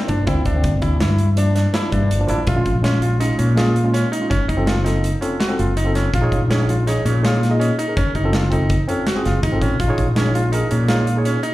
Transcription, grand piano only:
0.08 0.21 D4 medium
0.27 0.40 E4 medium
0.46 0.72 D4 medium
0.82 0.95 E4 medium
1.01 1.27 E4 medium
1.38 1.51 D4 medium
1.55 1.69 D4 medium
1.74 1.87 E4 medium
1.92 2.18 D4 medium
2.29 2.42 E4 medium
2.48 2.74 F4 medium
2.84 2.97 C#4 medium
3.02 3.15 F4 medium
3.20 3.33 D#4 medium
3.38 3.52 C#4 medium
3.57 3.83 F4 medium
3.94 4.07 C#4 medium
4.12 4.25 D#4 medium
4.30 4.43 C#4 medium
4.48 4.62 D#4 medium
4.66 4.80 F4 medium
4.84 5.11 D#4 medium
5.21 5.34 C#4 medium
5.40 5.53 F#4 medium
5.59 5.72 F4 medium
5.77 5.90 D#4 medium
5.95 6.08 C#4 medium
6.14 6.40 F4 medium
6.50 6.64 C#4 medium
6.69 6.82 F4 medium
6.87 7.00 D#4 medium
7.05 7.19 C#4 medium
7.25 7.51 F4 medium
7.60 7.73 C#4 medium
7.79 7.92 D#4 medium
7.97 8.10 C#4 medium
8.15 8.28 D#4 medium
8.34 8.47 F4 medium
8.53 8.78 D#4 medium
8.88 9.01 C#4 medium
9.07 9.20 F#4 medium
9.26 9.39 F4 medium
9.43 9.56 D#4 medium
9.62 9.75 C#4 medium
9.80 10.06 F4 medium
10.17 10.30 C#4 medium
10.35 10.48 F4 medium
10.52 10.65 D#4 medium
10.71 10.84 C#4 medium
10.89 11.15 F4 medium
11.25 11.38 C#4 medium
11.43 11.53 D#4 medium

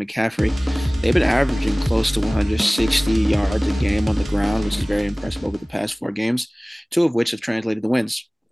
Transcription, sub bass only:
0.39 0.93 C2 medium
0.94 1.11 D2 medium
1.12 1.29 C2 loud
1.31 2.40 G1 loud
2.41 2.58 D2 medium
2.78 3.14 G1 medium
3.15 3.32 C2 loud
3.33 3.87 C2 loud
3.88 4.05 D2 medium
4.07 4.24 C2 loud
4.25 5.34 G1 loud
5.36 5.53 D2 medium
5.72 6.08 G1 medium
6.09 6.26 C2 loud

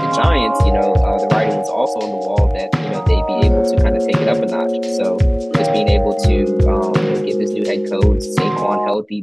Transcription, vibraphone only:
0.00 0.17 C#4 medium
0.00 0.19 G#4 medium
0.00 0.10 F5 medium
0.00 0.26 C6 medium
0.00 0.62 F6 medium
0.11 0.24 G#5 medium
0.11 0.24 C#6 medium
0.26 0.46 F5 medium
0.26 0.45 C6 medium
0.47 0.61 C#5 soft
0.47 0.80 G#5 medium
0.55 3.36 D#4 medium
0.55 3.38 A#4 medium
0.62 2.34 C#5 medium
0.66 2.36 F5 medium
0.66 2.38 F#5 medium
2.94 3.07 A#5 medium
2.94 3.07 D#6 medium
3.08 3.28 D#5 medium
3.08 3.28 A#5 medium
3.28 3.49 C#5 medium
3.28 3.61 F#5 medium
3.35 5.46 A#3 medium
3.35 5.48 F4 medium
3.43 5.50 G#4 medium
3.43 5.52 C5 medium
3.51 5.53 C#5 medium
5.51 6.20 D#4 medium
5.51 6.24 A#4 medium
5.51 6.25 C#5 medium
5.56 6.26 F5 medium
5.56 6.27 G5 medium
6.17 8.94 G#3 medium
6.17 8.94 D#4 medium
6.25 8.94 F#4 medium
6.29 8.94 A#4 medium
6.29 8.36 C5 medium
8.37 8.57 F#5 medium
8.37 8.57 C6 medium
8.58 8.91 D#5 medium
8.58 8.91 G#5 medium

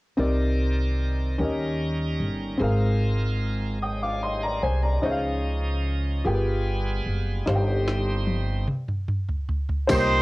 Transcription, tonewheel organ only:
0.17 1.39 D#3 soft
0.17 1.39 C4 soft
0.17 1.37 A#4 medium
0.17 1.39 D5 soft
1.38 2.60 G3 soft
1.38 2.61 C#4 soft
1.38 2.60 D#4 soft
1.38 2.58 A#4 medium
2.59 4.99 G#3 soft
2.59 3.79 C4 soft
2.59 3.79 F4 soft
2.59 3.79 A#4 medium
3.82 4.02 G4 soft
3.82 4.02 D#5 soft
4.03 4.22 F4 soft
4.03 4.22 D5 soft
4.23 4.42 D#4 soft
4.23 4.42 C5 soft
4.43 4.62 D4 soft
4.43 4.62 A#4 medium
4.63 4.83 C4 soft
4.63 4.82 G#4 soft
4.83 5.22 D4 soft
4.83 5.22 A#4 soft
5.03 5.10 D#3 soft
5.03 6.25 C#4 soft
5.03 6.25 D#4 soft
5.03 6.25 D#5 medium
5.10 6.28 F3 medium
6.25 7.46 G3 medium
6.25 7.47 B3 soft
6.25 7.47 F4 medium
6.25 7.47 G#4 medium
7.47 8.69 G3 medium
7.47 8.68 C4 soft
7.47 8.69 D#4 soft
7.47 8.68 C5 medium
9.89 10.21 G3 medium
9.89 10.21 A#3 medium
9.89 10.21 D#4 medium
9.89 9.96 A4 medium
9.89 10.21 C5 medium
9.96 10.21 A#4 medium

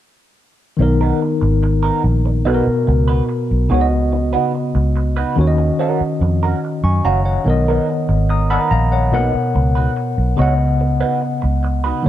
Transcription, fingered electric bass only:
0.79 1.11 B1 medium
1.42 1.89 G#1 medium
2.04 2.46 A#1 medium
2.46 2.62 B1 medium
2.67 muted fingered electric bass stroke soft
2.88 3.20 C#2 medium
3.51 3.67 B1 medium
3.71 4.34 C#2 medium
4.75 5.23 C#2 medium
5.37 5.69 D#2 medium
6.01 muted fingered electric bass stroke soft
6.21 6.53 F2 medium
6.84 7.00 F#2 medium
7.05 7.37 F#1 medium
7.46 7.78 B1 medium
8.09 8.56 G#1 medium
8.71 9.14 A#1 medium
9.14 9.29 B1 loud
9.34 muted fingered electric bass stroke soft
9.55 9.87 C#2 medium
10.18 10.34 B1 medium
10.39 11.02 C#2 medium
11.44 11.91 C#2 medium

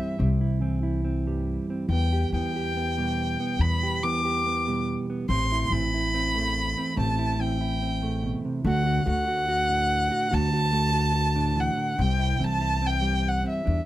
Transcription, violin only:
0.00 0.21 E5 medium
1.91 2.30 G5 medium
2.33 3.62 G5 medium
3.61 4.05 B5 medium
4.03 4.87 D6 medium
5.30 5.74 C6 medium
5.72 6.98 B5 medium
6.99 7.43 A5 medium
7.41 8.24 G5 medium
8.68 9.05 F#5 medium
9.09 10.36 F#5 medium
10.34 11.61 A5 loud
11.60 12.03 F#5 medium
12.01 12.46 G5 medium
12.44 12.88 A5 medium
12.87 13.30 G5 medium
13.28 13.48 F#5 medium
13.49 13.86 E5 medium

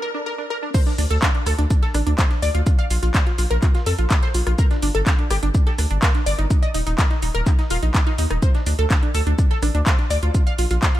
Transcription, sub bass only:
0.98 1.06 D2 medium
1.11 1.18 D2 medium
1.46 1.54 D2 loud
1.59 1.66 D2 medium
1.94 2.02 A1 medium
2.07 2.14 D2 medium
2.42 2.50 D2 medium
2.55 2.62 D2 medium
2.90 2.98 A#1 loud
3.03 3.10 A#1 medium
3.38 3.46 A#1 loud
3.51 3.58 A#1 medium
3.86 3.94 F2 loud
3.99 4.06 A#1 medium
4.34 4.42 A#1 medium
4.47 4.54 A#1 medium
4.83 4.90 G1 medium
4.95 5.02 G1 medium
5.30 5.38 G1 medium
5.43 5.50 G1 medium
5.79 5.86 D2 loud
5.91 5.98 G1 medium
6.26 6.34 G1 medium
6.39 6.46 G1 medium
6.74 6.82 D#1 medium
6.87 6.94 D#1 medium
7.22 7.30 D#1 loud
7.35 7.42 D#1 medium
7.70 7.78 D#1 medium
7.83 7.90 A#1 medium
8.18 8.26 D#2 loud
8.31 8.38 D#1 medium
8.66 8.74 D2 medium
8.79 8.86 D2 medium
9.14 9.22 D2 medium
9.26 9.34 D2 medium
9.62 9.70 A1 medium
9.74 9.82 D2 medium
10.10 10.18 D2 medium
10.23 10.30 D2 medium
10.58 10.66 A#1 medium
10.71 10.78 A#1 medium

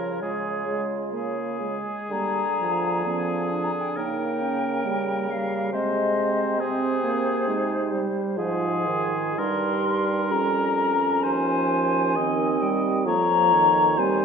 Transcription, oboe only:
0.00 0.22 A#4 soft
0.23 0.84 G#4 soft
1.12 3.98 G#4 soft
3.96 5.72 A#4 soft
5.73 6.61 C5 soft
6.60 8.10 G#4 medium
8.38 9.40 G#4 medium
9.39 9.86 A#4 medium
9.86 11.25 A#4 medium
11.23 12.18 C5 medium
12.16 13.06 D#5 medium
13.07 13.99 C#5 medium
13.98 14.24 C5 medium

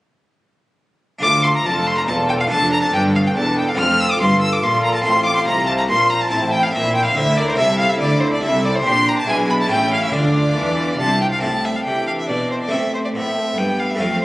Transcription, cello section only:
1.23 1.63 D2 medium
1.66 2.08 F2 medium
2.08 2.51 E2 medium
2.51 2.93 F2 medium
2.93 3.35 G2 medium
3.36 3.78 E2 medium
3.79 4.20 F2 medium
4.21 4.63 G2 medium
4.64 5.05 A#2 medium
5.06 5.47 A2 medium
5.48 5.89 C3 medium
5.90 6.32 A#2 medium
6.32 6.73 A2 medium
6.74 7.15 A#2 medium
7.16 7.57 D3 medium
7.58 7.99 C3 medium
8.00 8.42 D3 medium
8.42 8.84 C3 medium
8.85 9.27 A#2 medium
9.27 9.69 B2 medium
9.70 10.13 A2 medium
10.13 10.56 D3 medium
10.56 11.00 E3 medium
11.00 11.43 C3 medium
11.44 11.84 A2 soft
11.86 12.26 C3 medium
12.29 12.69 B2 medium
12.72 13.12 C3 medium
13.15 13.54 A2 medium
13.57 13.97 G2 medium
13.99 14.24 F2 medium

